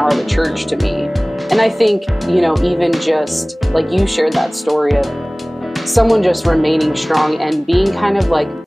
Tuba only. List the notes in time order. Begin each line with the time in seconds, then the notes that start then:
0.45 D#2
0.80 D2
1.16 C2
2.22 F2
2.56 D2
3.27 E2
3.63 A1
4.91 G1
5.04 E1
5.39 E1
6.10 D#2
6.45 D2
6.80 C2
7.86 F2
8.20 D2